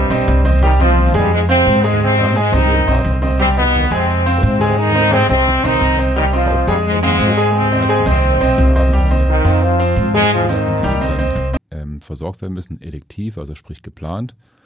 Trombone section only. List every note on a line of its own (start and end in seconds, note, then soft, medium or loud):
0.00 0.42 G2 medium
0.00 0.42 G3 medium
0.64 0.72 D#3 medium
0.64 0.72 D#4 medium
0.82 1.13 F3 loud
0.82 1.13 F4 medium
1.16 1.33 G2 medium
1.16 1.33 G3 medium
1.34 1.41 G#2 medium
1.34 1.41 G#3 loud
1.51 1.83 C3 medium
1.51 1.82 C4 loud
1.86 2.02 G#2 medium
1.86 2.02 G#3 loud
2.03 2.34 C3 medium
2.03 2.34 C4 loud
2.38 2.54 G#2 medium
2.38 2.54 G#3 loud
2.55 2.96 D#3 medium
2.55 2.96 D#4 loud
3.41 3.49 C3 medium
3.41 3.48 C4 loud
3.58 3.90 B2 medium
3.58 3.90 B3 loud
3.93 4.44 C3 medium
3.93 4.43 C4 loud
4.44 4.76 C3 medium
4.44 4.76 C4 loud
4.79 5.13 D#3 medium
4.79 5.13 D#4 loud
5.13 5.31 C3 medium
5.13 5.29 C4 loud
5.30 5.63 C3 medium
5.30 5.62 C4 loud
5.65 6.00 D#3 medium
5.65 5.99 D#4 loud
6.17 6.24 D#3 loud
6.17 6.26 D#4 medium
6.34 6.66 F3 loud
6.34 6.67 F4 medium
6.69 6.78 G2 medium
6.69 6.77 G3 medium
6.86 7.03 G#2 medium
6.86 7.02 G#3 loud
7.03 7.52 G#2 medium
7.03 7.51 G#3 loud
7.55 8.07 C3 medium
7.55 8.06 C4 loud
8.08 8.73 C3 medium
8.08 8.72 C4 medium
9.29 9.60 D#3 loud
9.29 9.61 D#4 medium
9.63 9.96 F3 loud
9.63 9.98 F4 medium
9.98 10.13 F3 medium
9.98 10.14 F4 medium
10.15 10.32 G#2 medium
10.15 10.31 G#3 loud
10.33 10.48 F3 loud
10.33 10.49 F4 medium
10.50 11.15 D#3 medium
10.50 11.16 D#4 medium